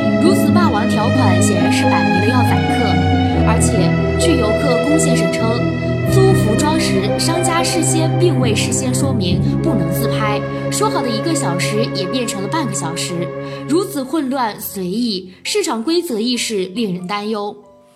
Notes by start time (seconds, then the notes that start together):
Already playing: C#2 G#2 A2 C#4 E4 G#4 C#5 E5
0.04 G#3
0.26 C#4
0.48 G#2
0.69 G#2 D#5
0.92 D#3
1.14 C4
1.38 G#4
1.61 C4 G#5
1.83 C5
2.05 G#4
2.27 C4
2.48 F#2 D#3 F#5
2.68 C4
2.91 D#3
3.12 C4
3.34 E2 E5
3.56 B2
3.78 E4
3.99 G4
4.21 B4
4.44 E5
4.68 B4
4.90 G4
5.14 E4
5.38 B2
5.61 E4
5.84 B2
6.07 C2 C3 D#5
6.31 G2
6.56 E4
6.81 G4
7.08 C5 G5
7.34 E5
7.60 C5
7.87 G4
8.14 E4
8.42 G2
8.71 E4
9.01 G2
9.31 C#2 C#3 C#5
9.38 C#3
9.45 C#4
9.52 E4
9.59 G#4
9.66 E5